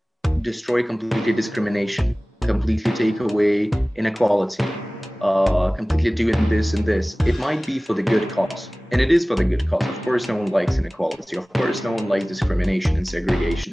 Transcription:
0.24 0.39 D#2 loud
0.24 kick loud
0.24 closed hi-hat medium
0.68 closed hi-hat medium
1.11 snare loud
1.11 closed hi-hat medium
1.55 closed hi-hat medium
1.98 2.13 A#1 loud
1.98 kick loud
1.98 closed hi-hat medium
2.42 2.66 A#1 medium
2.42 closed hi-hat medium
2.64 2.78 D#2 medium
2.86 snare loud
2.86 closed hi-hat medium
3.29 closed hi-hat medium
3.72 3.87 C2 loud
3.72 kick loud
3.72 closed hi-hat medium
4.16 closed hi-hat medium
4.60 snare loud
4.60 closed hi-hat medium
5.03 closed hi-hat medium
5.46 5.74 G1 medium
5.46 closed hi-hat medium
5.90 6.04 D#2 loud
5.90 closed hi-hat medium
6.13 6.29 D#2 soft
6.33 7.08 D#2 medium
6.33 snare loud
6.33 closed hi-hat medium
6.76 closed hi-hat medium
7.20 7.34 D#2 loud
7.20 kick loud
7.20 closed hi-hat medium
7.20 crash medium
7.43 closed hi-hat soft
7.63 closed hi-hat medium
7.86 closed hi-hat soft
8.07 snare loud
8.07 closed hi-hat medium
8.30 closed hi-hat soft
8.50 closed hi-hat medium
8.73 closed hi-hat soft
8.94 9.08 A#1 loud
8.94 kick loud
8.94 closed hi-hat medium
9.16 closed hi-hat soft
9.37 9.61 A#1 medium
9.37 closed hi-hat medium
9.60 9.73 D#2 medium
9.60 closed hi-hat soft
9.81 snare loud
9.81 closed hi-hat medium
10.03 closed hi-hat soft
10.24 closed hi-hat medium
10.47 closed hi-hat soft
10.68 10.82 C2 loud
10.68 kick loud
10.68 closed hi-hat medium
10.91 closed hi-hat soft
11.11 closed hi-hat medium
11.34 closed hi-hat soft
11.55 snare loud
11.55 closed hi-hat medium
11.77 closed hi-hat soft
11.98 closed hi-hat medium
12.21 closed hi-hat soft
12.42 12.70 G1 medium
12.42 kick loud
12.42 closed hi-hat medium
12.64 closed hi-hat soft
12.85 12.99 D#2 loud
12.85 kick loud
12.85 closed hi-hat medium
13.07 13.25 F1 soft
13.07 closed hi-hat soft
13.29 13.63 F1 medium
13.29 snare loud
13.29 closed hi-hat medium
13.51 closed hi-hat soft

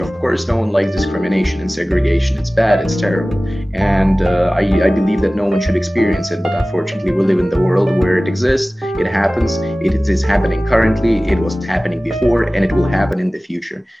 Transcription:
0.03 0.49 F2 medium
0.03 0.79 C5 medium
0.50 0.95 G2 medium
0.82 0.97 D5 medium
0.97 1.43 D#2 medium
0.97 1.69 D#3 medium
0.97 1.69 A3 medium
0.97 1.69 D4 medium
0.97 1.69 G4 medium
1.44 1.89 D2 medium
1.91 2.36 C2 medium
1.91 2.66 D5 medium
2.38 2.83 A#1 medium
2.70 2.79 E5 medium
2.84 3.30 A1 medium
2.84 3.13 F3 medium
2.84 3.13 B3 soft
2.84 3.13 D#4 soft
2.84 3.13 A#4 medium
3.16 3.56 E3 medium
3.16 3.57 A#3 medium
3.16 3.57 D4 soft
3.16 3.57 A4 medium
3.31 3.77 G1 medium
3.78 4.23 F1 medium
3.78 4.23 A5 medium
4.25 4.71 A1 medium
4.25 4.56 F5 medium
4.58 4.72 D5 medium
4.71 5.01 D2 medium
4.71 5.44 D#3 medium
4.71 5.44 A3 medium
4.71 5.44 D4 medium
4.71 5.04 G4 medium
4.71 5.04 D#5 medium
5.03 5.19 G4 medium
5.03 muted upright bass stroke soft
5.18 5.64 D#2 medium
5.18 5.51 C5 medium
5.52 5.66 D#5 medium
5.66 6.11 F2 medium
5.66 5.98 D5 medium
5.97 6.11 D#3 medium
5.97 6.11 A3 medium
5.97 6.11 D4 medium
5.97 6.11 G4 medium
5.97 6.13 D#5 medium
6.13 6.58 G2 medium
6.13 6.44 E5 medium
6.45 6.59 F5 loud
6.59 7.05 A2 medium
6.59 6.90 D#5 medium
6.92 7.06 D5 medium
7.08 7.23 A#2 medium
7.08 7.38 C5 medium
7.23 7.38 A2 medium
7.39 7.53 F2 medium
7.39 7.54 A#4 medium
7.55 8.00 C3 medium
7.55 7.85 A4 medium
7.87 7.95 D5 medium
8.00 8.47 G2 medium
8.00 8.29 E3 medium
8.00 8.29 A#3 medium
8.00 8.29 D4 medium
8.00 8.29 A4 medium
8.48 8.94 A2 medium
8.82 8.95 G4 medium
8.95 9.40 F2 medium
8.95 9.27 A4 medium
9.28 9.42 C5 medium
9.41 9.87 E2 medium
9.41 9.70 E3 medium
9.41 9.70 A3 medium
9.41 9.70 C#4 medium
9.41 9.70 G4 medium
9.46 10.19 C#5 medium
9.88 10.34 C#2 medium
10.24 10.37 A4 medium
10.34 10.81 A1 medium
10.40 11.28 G4 medium
10.82 11.28 G1 medium
10.82 11.29 E3 medium
10.82 11.30 A3 medium
10.82 11.30 C#4 medium
10.82 11.30 E4 medium
11.28 11.75 D2 medium
11.28 11.59 F3 medium
11.28 11.58 C4 medium
11.28 11.59 D4 medium
11.28 11.59 A4 medium
11.75 12.22 A#1 medium
11.75 12.08 D5 medium
12.11 12.24 D#5 medium
12.22 12.68 A1 medium
12.22 12.54 D5 medium
12.56 12.99 D5 medium
12.69 13.13 C2 medium
12.69 12.99 F3 medium
12.69 12.99 C4 medium
12.69 12.99 D4 medium
12.69 13.00 F4 medium

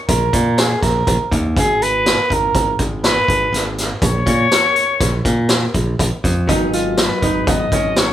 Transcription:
0.08 0.28 A#1 medium
0.08 0.59 A#4 medium
0.08 kick medium
0.08 closed hi-hat medium
0.33 0.73 A#2 medium
0.33 kick medium
0.33 closed hi-hat medium
0.58 0.83 G#4 medium
0.58 snare loud
0.58 closed hi-hat medium
0.82 1.02 A#1 medium
0.82 1.31 A#4 medium
0.82 kick medium
0.82 snare soft
0.82 closed hi-hat medium
1.07 1.17 A#1 medium
1.07 kick medium
1.07 closed hi-hat medium
1.31 1.58 D#2 medium
1.31 kick medium
1.31 closed hi-hat medium
1.56 2.16 G#1 medium
1.56 1.84 G#4 medium
1.56 kick medium
1.56 closed hi-hat medium
1.82 2.35 B4 loud
1.82 closed hi-hat medium
2.06 snare loud
2.06 closed hi-hat medium
2.30 2.50 G#1 medium
2.30 2.81 A#4 medium
2.30 kick medium
2.30 closed hi-hat soft
2.55 2.74 G#1 medium
2.55 kick medium
2.55 closed hi-hat medium
2.79 3.19 G#1 medium
2.79 kick medium
2.79 closed hi-hat medium
3.03 3.73 B4 loud
3.03 snare loud
3.03 closed hi-hat medium
3.28 3.48 G#1 medium
3.28 kick medium
3.28 closed hi-hat medium
3.52 3.92 G#1 medium
3.52 snare soft
3.52 closed hi-hat medium
3.78 snare soft
3.78 closed hi-hat medium
4.02 4.22 A#1 medium
4.02 5.46 C#5 loud
4.02 kick medium
4.02 closed hi-hat medium
4.26 4.46 A#2 medium
4.26 kick medium
4.26 closed hi-hat medium
4.51 snare medium
4.51 closed hi-hat medium
4.76 closed hi-hat medium
5.00 5.20 A#1 medium
5.00 kick medium
5.00 snare soft
5.00 closed hi-hat medium
5.25 5.65 A#2 medium
5.25 kick medium
5.25 closed hi-hat medium
5.49 snare loud
5.49 closed hi-hat medium
5.74 5.94 A#1 medium
5.74 kick medium
5.74 closed hi-hat medium
5.99 6.09 A#1 medium
5.99 kick medium
5.99 closed hi-hat medium
6.24 6.50 F2 medium
6.24 kick medium
6.24 closed hi-hat medium
6.47 7.08 G#1 medium
6.47 8.13 F#3 medium
6.47 8.13 B3 medium
6.47 6.68 D#4 medium
6.47 8.13 D#4 medium
6.47 kick loud
6.47 closed hi-hat medium
6.73 7.13 F4 medium
6.73 closed hi-hat medium
6.97 7.50 B4 medium
6.97 snare loud
6.97 closed hi-hat medium
7.22 7.42 G#1 medium
7.22 7.43 D#4 medium
7.22 kick medium
7.22 closed hi-hat medium
7.47 7.67 G#1 medium
7.47 7.67 B3 medium
7.47 7.99 D#5 medium
7.47 kick medium
7.47 closed hi-hat medium
7.72 8.11 G#1 medium
7.72 8.12 C#4 medium
7.72 kick medium
7.72 closed hi-hat medium
7.96 8.13 C#5 medium
7.96 snare loud
7.96 closed hi-hat medium

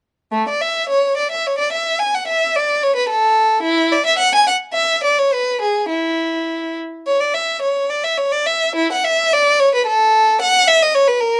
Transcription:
0.32 0.48 A3 medium
0.49 0.64 D5 soft
0.61 0.91 E5 medium
0.90 1.18 C#5 medium
1.17 1.32 D5 soft
1.31 1.46 E5 soft
1.47 1.61 C#5 medium
1.58 1.73 D5 medium
1.73 2.01 E5 medium
1.99 2.15 G#5 medium
2.15 2.29 F#5 medium
2.28 2.56 E5 medium
2.56 2.84 D5 medium
2.83 2.97 C#5 medium
2.96 3.10 B4 medium
3.09 3.63 A4 medium
3.63 3.90 E4 medium
3.92 4.06 D5 medium
4.06 4.20 E5 medium
4.19 4.33 F#5 medium
4.35 4.48 G#5 medium
4.48 4.56 F#5 medium
4.74 5.03 E5 medium
5.04 5.18 D5 medium
5.19 5.33 C#5 medium
5.34 5.62 B4 medium
5.61 5.90 G#4 medium
5.90 6.76 E4 medium
7.07 7.20 C#5 medium
7.20 7.34 D5 medium
7.34 7.62 E5 medium
7.62 7.89 C#5 medium
7.90 8.04 D5 medium
8.04 8.18 E5 medium
8.18 8.32 C#5 medium
8.32 8.46 D5 medium
8.47 8.76 E5 medium
8.76 8.90 E4 medium
8.93 9.06 F#5 medium
9.05 9.33 E5 medium
9.33 9.61 D5 medium
9.60 9.74 C#5 medium
9.75 9.88 B4 medium
9.87 10.39 A4 medium
10.42 10.67 F#5 medium
10.68 10.81 E5 medium
10.82 10.95 D#5 medium
10.95 11.08 C#5 medium
11.08 11.22 B4 medium
11.21 11.39 A#4 medium

